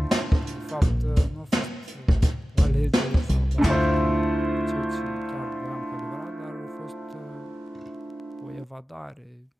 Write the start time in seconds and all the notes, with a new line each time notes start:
Already playing: D3 A3 E4 F4 C5
0.11 snare, closed hi-hat
0.32 kick
0.47 closed hi-hat
0.68 closed hi-hat
0.81 A#1, kick, closed hi-hat
1.16 kick, closed hi-hat
1.52 snare, closed hi-hat
1.87 closed hi-hat
2.08 A1, kick
2.22 kick, closed hi-hat
2.57 A1, kick, closed hi-hat
2.93 snare, closed hi-hat
3.14 kick
3.29 C2, closed hi-hat
3.51 closed hi-hat
3.58 D3 A3
3.64 D2 E4 F4, kick, floor tom, splash
3.70 C5